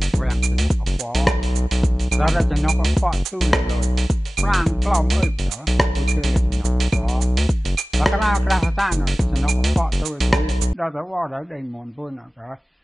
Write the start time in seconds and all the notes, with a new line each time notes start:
0.02 open hi-hat, cabasa
0.14 B1, kick, cabasa
0.30 open hi-hat, cabasa
0.43 cabasa, claves
0.58 D2, open hi-hat, cabasa
0.70 kick, cabasa
0.86 F#1, open hi-hat, cabasa
0.99 cabasa
1.15 B1, open hi-hat, cabasa
1.27 kick, cross-stick, cabasa, claves
1.43 open hi-hat, cabasa
1.56 cabasa
1.71 B1, open hi-hat, cabasa
1.83 kick, cabasa
1.99 open hi-hat, cabasa
2.11 B1, cabasa, claves
2.28 F#1, open hi-hat, cabasa
2.40 B1, kick, cabasa
2.56 open hi-hat, cabasa
2.68 cabasa, claves
2.84 D2, open hi-hat, cabasa
2.97 kick, cabasa
3.12 F#1, open hi-hat, cabasa
3.25 cabasa
3.41 B1, open hi-hat, cabasa
3.53 kick, cross-stick, cabasa, claves
3.69 open hi-hat, cabasa
3.82 cabasa
3.97 open hi-hat, cabasa
4.10 kick, cabasa
4.25 open hi-hat, cabasa
4.37 F#1, cabasa, claves
4.54 open hi-hat, cabasa
4.66 B1, kick, cabasa
4.82 open hi-hat, cabasa
4.94 cabasa
5.10 D2, open hi-hat, cabasa
5.23 kick, cabasa, claves
5.38 F#1, open hi-hat, cabasa
5.51 cabasa
5.67 B1, open hi-hat, cabasa
5.79 kick, cross-stick, cabasa
5.95 open hi-hat, cabasa
6.08 cabasa, claves
6.24 B1, open hi-hat, cabasa
6.36 kick, cabasa
6.52 open hi-hat, cabasa
6.64 B1, cabasa
6.80 open hi-hat, cabasa
6.92 B1, kick, cabasa, claves
7.08 open hi-hat, cabasa
7.21 cabasa
7.36 D2, open hi-hat, cabasa
7.49 kick, cabasa
7.65 F#1, open hi-hat, cabasa
7.77 cabasa, claves
7.93 B1, open hi-hat, cabasa
8.06 kick, cross-stick, cabasa
8.22 open hi-hat, cabasa
8.35 cabasa
8.50 open hi-hat, cabasa
8.63 kick, cabasa, claves
8.79 open hi-hat, cabasa
8.91 F#1, cabasa
9.07 open hi-hat, cabasa
9.19 B1, kick, cabasa
9.36 open hi-hat, cabasa
9.48 cabasa, claves
9.64 D2, open hi-hat, cabasa
9.76 kick, cabasa
9.92 F#1, open hi-hat, cabasa
10.05 cabasa
10.20 B1, open hi-hat, cabasa
10.33 kick, cross-stick, cabasa, claves
10.49 open hi-hat, cabasa
10.61 B1, cabasa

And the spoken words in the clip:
វាំងចំណុកអខ្វររចំណុកអខ្វឈូលលុតប្រាងក្លំអើបក៏ពូឈើចំណុកអខ្វលក្ខណៈក្រាស់តានចំណុកអខ្វទៅទីដល់ទៅវដល់ដេញមនពុនក៏